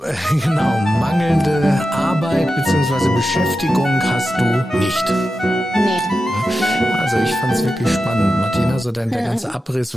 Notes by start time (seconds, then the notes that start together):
0.24 D#5
0.42 E5
0.47 E5 F#5
0.58 E2 B2 E3 G3 B3 E4 G5
0.86 A5
0.93 E2 B2 E3 G3 B3 E4
1.11 G5
1.29 E2 B2 E3 G3 B3 E4
1.53 F#5
1.61 C3 G3 C4 D4 G4 G5
1.79 E5
1.97 C3 G3 C4 D4 G4
2.22 D5
2.29 C3 G3 C4 D4 G4 E5
2.47 F#5
2.65 F#2 C#3 E3 A#3 C#4 F#4 A#5
2.91 B5
3.00 F#2 C#3 E3 A#3 C#4 F#4
3.16 A#5
3.34 F#2 C#3 E3 A#3 C#4 F#4
3.59 G#5
3.67 B2 F#3 B3 D#4 F#4 A5
3.84 F#5
4.02 B2 F#3 B3 D#4 F#4
4.26 E5
4.34 B2 F#3 B3 D#4 F#4 F#5
4.53 E5
4.70 B2 F#3 B3 D#4 F#4 D#5
4.95 E5
5.08 B2 F#3 B3 D#4 F#4
5.39 B2 F#3 B3 F#4 F#5
5.43 D#4
5.74 A3 C4 F#4 A5
6.10 A3 C4 F#4 B5
6.26 C6
6.43 A3 C4 F#4 E5
6.62 F#5
6.80 B2 D#3 A3 B3 F#4
7.06 G5
7.15 B2 D#3 A3 B3 F#4
7.32 A5
7.49 B2 D#3 A3 B3 F#4 G5
7.66 F#5
7.84 E2 B2 E3 G3 B3 E4 E5
8.19 E2 B2 E3 G3 B3 E4
8.54 E2 B2 E3 G3 B3 E4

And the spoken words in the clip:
genau, mangelnde Arbeit beziehungsweise Beschäftigung hast du nicht. Nee. Also ich fand es wirklich spannend, Martina, so dein der ganze Abriss.